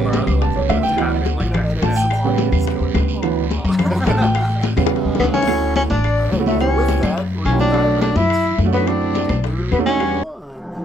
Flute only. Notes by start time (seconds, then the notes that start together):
5.20 B4
5.34 C#5
5.76 C#5
5.90 D5
6.47 A4
6.61 C#5
7.45 C#5
7.59 D5
8.02 D5
8.16 E5
8.74 B4
8.87 D5
9.73 B4
9.87 C#5